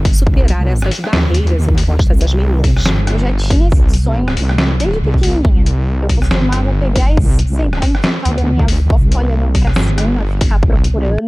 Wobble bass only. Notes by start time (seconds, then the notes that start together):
Already playing: G1
0.27 C2
1.13 D#2
1.99 C2
2.86 G1
3.72 C2
4.37 C2
5.02 C2
5.45 C2
6.31 G1
7.18 C2
8.26 D2
8.90 C2
9.76 G1
10.63 C2